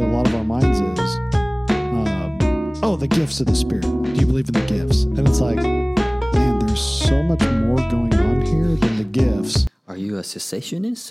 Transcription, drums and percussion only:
0.25 snare, closed hi-hat
0.61 kick, shaker
0.96 closed hi-hat
1.32 kick, closed hi-hat, shaker
1.68 snare, closed hi-hat
2.05 shaker
2.40 kick, closed hi-hat
2.75 shaker
3.11 snare, closed hi-hat
3.47 kick, shaker
3.83 closed hi-hat
4.04 snare
4.18 kick, closed hi-hat, shaker
4.54 snare, closed hi-hat
4.91 kick, shaker
5.26 kick, closed hi-hat
5.60 shaker
5.97 snare, closed hi-hat
6.32 kick, shaker
6.68 closed hi-hat
7.04 kick, closed hi-hat, shaker
7.39 snare, closed hi-hat
7.77 shaker
8.12 kick, closed hi-hat
8.46 closed hi-hat, shaker
8.82 snare, closed hi-hat
9.18 kick, shaker
9.54 kick, closed hi-hat

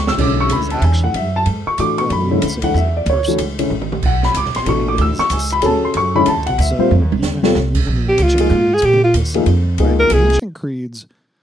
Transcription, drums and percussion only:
0.07 snare
0.18 kick, crash
0.49 hi-hat pedal, ride
0.70 ride
0.82 ride
1.14 ride
1.46 ride
1.78 hi-hat pedal, ride
1.98 ride
2.10 ride
2.42 hi-hat pedal, ride
2.62 kick, ride
3.06 ride
3.38 hi-hat pedal, ride
3.59 ride
3.71 mid tom
3.82 mid tom
3.92 mid tom
4.03 kick, crash
4.23 snare
4.34 hi-hat pedal, ride
4.45 snare
4.55 snare, ride
4.66 ride
4.98 ride
5.19 snare
5.30 hi-hat pedal, ride
5.50 ride
5.62 ride
5.94 ride
6.26 hi-hat pedal, ride
6.47 ride
6.59 ride
6.91 high tom
7.12 high tom
7.22 snare, hi-hat pedal
7.44 snare
7.55 snare
7.75 kick, crash
8.18 hi-hat pedal, ride
8.38 ride
8.82 ride
9.14 hi-hat pedal, ride
9.34 ride
9.46 ride
9.78 ride
10.10 hi-hat pedal, ride
10.30 ride

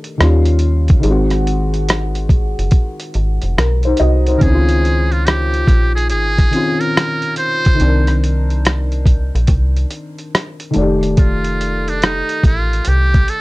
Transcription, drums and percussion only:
0.04 closed hi-hat
0.21 cross-stick, closed hi-hat
0.45 closed hi-hat
0.59 closed hi-hat
0.88 kick, closed hi-hat
1.03 closed hi-hat
1.30 cross-stick, closed hi-hat
1.47 closed hi-hat
1.74 closed hi-hat
1.89 cross-stick, closed hi-hat
2.15 closed hi-hat
2.29 kick, closed hi-hat
2.59 closed hi-hat
2.71 kick, closed hi-hat
3.00 closed hi-hat
3.14 closed hi-hat
3.42 closed hi-hat
3.58 cross-stick, closed hi-hat
3.83 closed hi-hat
3.97 closed hi-hat
4.27 closed hi-hat
4.41 kick, closed hi-hat
4.69 closed hi-hat
4.85 closed hi-hat
5.12 closed hi-hat
5.27 cross-stick, closed hi-hat
5.54 closed hi-hat
5.67 kick, closed hi-hat
5.97 closed hi-hat
6.09 closed hi-hat
6.38 kick, closed hi-hat
6.53 closed hi-hat
6.81 closed hi-hat
6.97 cross-stick, closed hi-hat
7.22 closed hi-hat
7.36 closed hi-hat
7.65 kick, closed hi-hat
7.80 closed hi-hat
8.07 cross-stick, closed hi-hat
8.24 closed hi-hat
8.50 closed hi-hat
8.65 cross-stick, closed hi-hat
8.92 closed hi-hat
9.06 kick, closed hi-hat
9.35 closed hi-hat
9.47 kick, closed hi-hat
9.77 closed hi-hat
9.91 closed hi-hat
10.18 closed hi-hat
10.35 cross-stick, closed hi-hat
10.60 closed hi-hat
10.74 closed hi-hat
11.03 closed hi-hat
11.17 kick, closed hi-hat
11.44 closed hi-hat
11.61 closed hi-hat
11.88 closed hi-hat
12.02 cross-stick, closed hi-hat
12.29 closed hi-hat
12.43 kick, closed hi-hat
12.73 closed hi-hat
12.85 closed hi-hat
13.14 kick, closed hi-hat
13.28 closed hi-hat

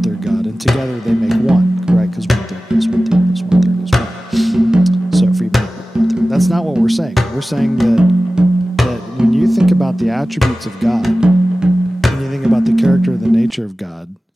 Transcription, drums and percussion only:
0.27 cajon slap, high conga
0.49 cajon slap
0.68 cajon bass, cajon slap
1.08 cajon slap, high conga
1.29 cajon slap, high conga
1.49 cajon slap, low conga
1.88 cajon slap, low conga
2.12 cajon slap
2.30 cajon bass, cajon slap
2.71 high conga
2.93 cajon slap, high conga
3.11 cajon slap, low conga
3.52 cajon slap, high conga, low conga
3.74 cajon slap
3.93 cajon bass, cajon slap
4.33 cajon slap, high conga
4.54 cajon slap, high conga
4.73 cajon slap, low conga
5.13 cajon slap, low conga
5.36 cajon slap
5.54 cajon bass, cajon slap
5.95 cajon slap, high conga
6.17 cajon slap, high conga
6.35 cajon slap, low conga
6.76 cajon slap, high conga
6.98 cajon slap
7.17 cajon bass, cajon slap
7.57 cajon slap, high conga
7.78 cajon slap, high conga
7.98 cajon slap, low conga
8.38 cajon slap, low conga
8.61 cajon slap
8.79 cajon bass, cajon slap
9.20 high conga
9.41 cajon slap, high conga
9.60 cajon slap, low conga
10.00 cajon slap, high conga
10.23 cajon slap
10.41 cajon bass, cajon slap
10.82 cajon slap, high conga
11.03 cajon slap, high conga
11.23 cajon slap, low conga
11.62 cajon slap, low conga
11.86 cajon slap
12.04 cajon bass, cajon slap
12.45 high conga
12.66 cajon slap, high conga
12.85 cajon slap, low conga
13.25 cajon slap, high conga

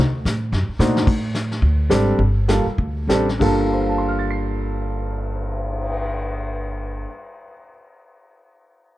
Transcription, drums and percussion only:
0.25 kick, snare, hi-hat pedal
0.53 brush sweep, kick, snare
0.80 snare, hi-hat pedal
0.96 snare
1.07 brush sweep, kick, crash
1.35 snare, hi-hat pedal
1.51 snare
1.62 brush sweep, kick
1.91 snare, hi-hat pedal
2.19 brush sweep, kick
2.48 snare, hi-hat pedal
2.78 brush sweep, kick
3.09 snare, hi-hat pedal
3.29 snare
3.41 kick, crash
3.61 cymbal swell

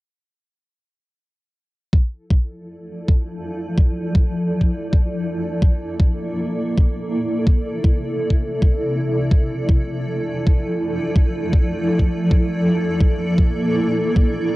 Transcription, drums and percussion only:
1.93 kick
2.30 kick
3.08 kick
3.78 kick
4.15 kick
4.61 kick
4.93 kick
5.62 kick
6.00 kick
6.77 kick
7.47 kick
7.84 kick
8.30 kick
8.62 kick
9.31 kick
9.69 kick
10.47 kick
11.16 kick
11.53 kick
12.00 kick
12.31 kick
13.01 kick
13.38 kick
14.16 kick

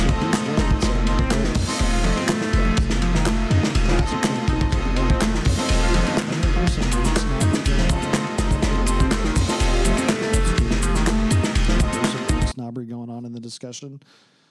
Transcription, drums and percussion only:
0.09 kick, ride
0.21 ride, high conga
0.33 snare, clap, ride
0.46 ride
0.57 snare, ride
0.71 kick
0.82 snare, ride
0.95 high conga
1.07 ride
1.19 kick
1.30 snare, clap, ride
1.44 snare
1.55 kick, open hi-hat, high conga
1.68 snare
1.79 ride
2.04 ride, low conga
2.17 ride, high conga
2.28 snare, clap, ride
2.41 snare
2.53 ride
2.65 low conga
2.77 kick, ride
2.90 snare, high conga
3.02 ride
3.15 snare
3.26 snare, clap, ride
3.51 ride, high conga
3.63 snare
3.75 ride
3.88 snare
3.99 kick, ride
4.11 ride, high conga
4.24 snare, clap, ride
4.36 ride
4.48 kick, ride
4.61 kick
4.72 kick, ride
4.85 high conga
4.96 ride
5.10 kick
5.21 snare, clap, ride
5.34 snare
5.45 kick, open hi-hat, high conga
5.57 snare
5.69 ride
5.94 ride, low conga
6.07 ride, high conga
6.17 snare, clap, ride
6.31 snare
6.43 ride
6.56 low conga
6.67 kick, ride, shaker
6.80 snare, high conga
6.91 ride, shaker
7.05 snare, shaker
7.16 snare, clap, ride, shaker
7.41 ride, high conga, shaker
7.53 snare, shaker
7.65 ride, shaker
7.77 snare
7.89 kick, ride, shaker
8.02 ride, high conga, shaker
8.13 snare, clap, ride, shaker
8.27 ride
8.38 snare, ride, shaker
8.51 kick, shaker
8.62 snare, ride, shaker
8.75 high conga
8.86 ride, shaker
9.00 kick, shaker
9.11 snare, clap, ride, shaker
9.24 snare
9.36 kick, open hi-hat, high conga, shaker
9.48 snare, shaker
9.60 ride, shaker
9.85 ride, low conga, shaker
9.97 ride, high conga, shaker
10.09 snare, clap, ride, shaker
10.22 snare
10.33 ride, shaker
10.46 low conga, shaker
10.58 kick, ride, shaker
10.71 snare, high conga
10.83 ride, shaker
10.95 snare, shaker
11.07 snare, clap, ride, shaker
11.31 ride, high conga, shaker
11.43 snare, shaker
11.55 ride, shaker
11.68 snare
11.80 kick, ride, shaker
11.92 ride, high conga, shaker
12.04 snare, clap, ride, shaker
12.18 ride
12.29 kick, ride, shaker
12.42 kick, shaker

